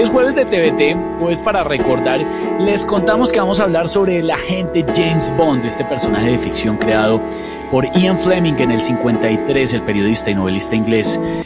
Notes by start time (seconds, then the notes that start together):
Already playing: F#3 A3 E4 G#4
0.64 F#3 A3 E4 G#4
1.79 F#3 A3 E4 G#4
2.41 F#3 A3 E4 G#4
2.95 F#3 A3 E4 B4
4.88 F#3 A3 E4 G#4
6.02 F#3 A3 E4 G#4
6.79 F#3 A3 E4 G#4
7.95 F#3 A3 E4 G#4
8.58 F#3 A3 E4 A4
9.12 F#3 A3 E4 G#4
11.04 F#2 E3 A3